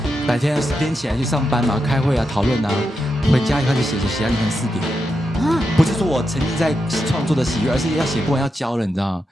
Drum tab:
CC |x-x-x-x-x-x-x-x-|x-x-x-x-x-x-x-x-|x-x-x-x-x-x-x-x-|x-x-x-x-x-x-x-x-|
SD |----o-------o---|----o-------o---|----o-------o---|----o-------o---|
BD |o----o--o-------|o-o-----o-o---o-|o-------o-o-----|o-------o-o-----|